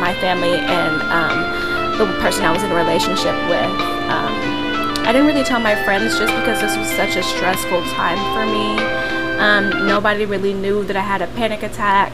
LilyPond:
<<
  \new Staff \with { instrumentName = "Lead electric guitar" } { \time 4/4 \key d \dorian \tempo 4 = 96 c''8. g''16 f''8. f''4 e''16 d''8 b'16 a'16 | a'8. e''16 d''8. d''4 c''16 b'8 e''16 d''16 | e''8. b''16 a''8 g''16 f''16 g''8. d'''16 c'''8 c''16 b'16 | c''2 g''4. f''16 e''16 | }
  \new Staff \with { instrumentName = "Clean electric guitar" } { \time 4/4 \key d \dorian d,8 d8 c'8 a8 f'8 a8 d8 a8 | d,8 d8 c'8 a8 f'8 a8 d8 a8 | c8 c'8 g'8 e'8 c''8 e'8 c'8 e'8 | c8 c'8 g'8 e'8 c''8 e'8 c'8 e'8 | }
  \new DrumStaff \with { instrumentName = "Drums" } \drummode { \time 4/4 <hh bd>8 hh8 hh8 hh8 <hh ss>8 <hh bd>8 hh8 hh8 | <hh bd>8 hh8 hh8 hh8 <hh ss>8 <hh bd>8 hh8 hh8 | <hh bd>8 hh8 hh8 hh8 <hh ss>8 <hh bd>8 hh8 hh8 | <hh bd>8 hh8 hh8 hh8 <hh ss>8 <hh bd>8 bd8 bd16 sn16 | }
>>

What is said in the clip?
my family and um, the person I was in a relationship with. Um, I didn't really tell my friends just because this was such a stressful time for me. Um, nobody really knew that I had a panic attack